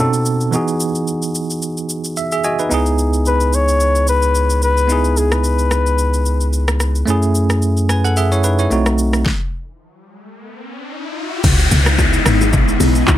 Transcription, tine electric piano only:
Already playing: B2 C#4
0.00 C4 D#4 F#4 A4
0.51 E3 B3 D#4 F#4
0.56 G#4
2.17 E5
2.32 G#4 E5
2.44 F#4 D#5 G#5
2.59 D#4 B4
2.69 B3 D#4 E4
2.74 G#4
4.87 B3 D#4 E4
4.92 G#4
7.06 A3 C#4 E4
7.10 G#4
7.90 B4 G#5
8.05 A4 F#5
8.17 G#4 E5
8.32 E4 C#5
8.44 D#4 B4
8.59 E4 C#5
8.70 A3 C4 D#4 F#4

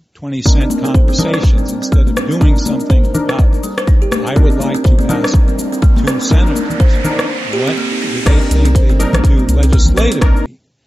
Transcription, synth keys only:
0.46 D4 D#4 A#4
1.19 D4 D#4 A#4
2.41 D4 D#4 A#4
3.14 D4 D#4 A#4
4.37 D4 D#4 A#4
5.10 D4 D#4 A#4
6.31 D4 D#4 A#4
7.04 D4 D#4 A#4
8.26 D4 D#4 A#4
8.99 D4 D#4 A#4
10.21 D4 D#4 A#4

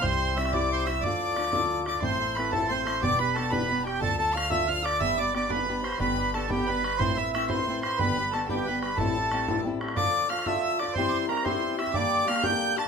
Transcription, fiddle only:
0.02 C6
0.37 E6
0.53 D6
0.86 E6
1.03 D6
1.87 D6
2.02 C6
2.35 B5
2.51 A5
2.68 C6
2.85 C6
3.02 D6
3.19 B5
3.35 A5
3.50 B5
3.85 G5
4.00 A5
4.20 A5
4.34 F6
4.50 E6
4.69 F6
4.85 D6
5.01 E6
5.18 D6
5.35 D6
5.50 B5
6.01 B5
6.34 A5
6.50 G5
6.66 B5
6.99 C6
7.18 E6
7.33 E6
7.50 C6
7.83 C6
7.99 B5
8.33 A5
8.48 G5
8.83 B5
8.99 A5
9.97 D6
10.29 F6
10.46 E6
10.63 E6
10.79 D6
10.96 C6
11.09 D6
11.18 C6
11.29 A#5
11.45 C6
11.79 E6
11.94 D6
12.28 F6
12.43 G6
12.78 A5

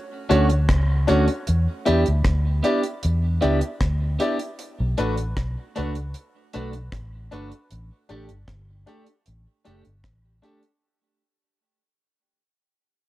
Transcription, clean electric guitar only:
0.29 A3 C#4 F#4
0.50 muted clean electric guitar stroke
1.08 A3 C#4 F#4
1.86 B3 D4 G4
2.63 B3 D4 G4
3.41 B3 D4 G4
3.61 muted clean electric guitar stroke
4.19 B3 D4 G4
4.98 A3 D4 F#4
5.76 A3 D4 F#4
6.54 A3 D4 F#4
6.74 muted clean electric guitar stroke
7.32 A3 D4 F#4
8.09 A3 D4 G4
8.87 A3 D4 G4
9.65 A3 D4 G4
9.84 muted clean electric guitar stroke
10.42 A3 D4 G4

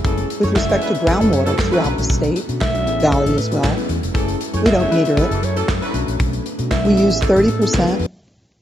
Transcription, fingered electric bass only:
0.05 F#1
0.44 F#2
0.56 F#1
1.21 F#1
1.33 F#2
1.59 F#2
1.84 B1
1.98 A#1
2.10 B1
2.49 B2
2.61 B1
2.87 A1
3.26 A1
3.38 A2
3.64 A2
3.89 E2
4.03 F1
4.15 F#1
4.54 F#2
4.66 F#1
5.31 F#1
5.43 F#2
5.69 F#2
5.94 B1
6.08 A#1
6.20 B1
6.59 B2
6.71 B1
6.97 A1
7.36 A1
7.48 A2
7.74 C#3
8.00 F2

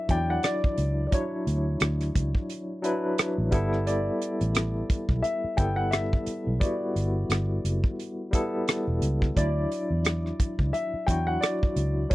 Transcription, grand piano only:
Already playing: E5
0.11 G5
0.30 F#5
0.44 D5
1.07 D5
1.13 C#5
3.87 D5
5.22 E5
5.57 G5
5.76 F#5
5.91 E5
6.60 D5
9.37 D5
10.73 E5
11.07 G5
11.27 F#5
11.41 D5
12.10 C#5

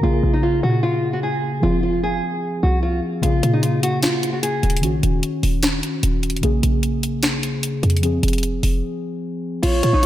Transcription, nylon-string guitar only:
0.03 F4
0.33 D#4
0.43 F4
0.63 F#4
0.83 F4
1.13 F#4
1.23 G#4
1.63 F4
1.83 F4
2.03 G#4
2.63 F#4
2.83 F4
3.23 F4
3.53 D#4
3.63 F4
3.83 F#4
4.03 F4
4.33 F#4
4.43 G#4
9.63 F4
9.93 D#4
10.03 F4

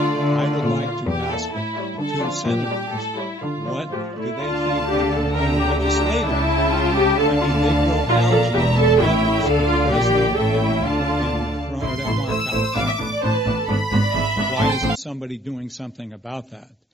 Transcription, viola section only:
Already playing: A3 F4
0.41 A3 F4
0.87 A#3 F4
1.31 A#3 E4
1.77 G3 E4
2.22 F3 D4
2.70 G3 D4
3.17 G3 E4
3.67 F3 F4
3.92 F3 G4
4.17 A3 E4
4.41 F4
4.88 G4
5.11 A4
5.35 A#4
5.58 G4
5.79 G4
6.03 D4
6.26 E4
6.33 D4
6.40 E4
6.72 F4
6.95 G4
7.18 A4
7.41 F4
8.08 F4
8.31 A4
8.54 G4
8.78 A4
9.00 E4
9.44 A4
9.67 F4
9.90 G4
10.36 A4
10.60 E4
10.85 F4
11.81 A3 E4
12.05 A3 E4
12.28 A3 E4
12.51 A3 E4
12.75 B3 D4
12.99 B3 D4
13.23 B3 D4
13.46 B3 D4
13.69 B3 D4
13.92 B3 D4
14.15 B3 D4
14.38 B3 D4
14.60 A3 C4
14.83 A3 C4

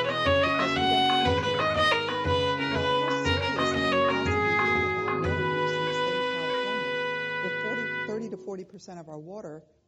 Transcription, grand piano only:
Already playing: E1 E2
0.09 B3 E4 G#4
0.26 F#1 F#2
0.58 A#3 F#4 G#4
0.75 A#3 F#4 G#4
1.09 A#3 F#4 G#4
1.26 G#1 G#2
1.59 B3 D#4 G#4
1.75 B3 D#4 G#4
2.09 B3 D#4 G#4
2.26 C#2
2.58 C#4 E4 G#4
2.75 C#4 E4 G#4
3.08 C#4 E4 G#4
3.25 F#1 F#2
3.58 A#3 C#4 F#4
3.74 A#3 C#4 F#4
4.08 A#3 C#4 F#4
4.25 G#1 G#2
4.58 G#3 B3 F#4
4.75 G#3 B3 F#4
5.06 G#1 G#3 B3 F#4
5.14 D#2
5.21 D#3
5.29 B3
5.36 F#4
5.44 G#4

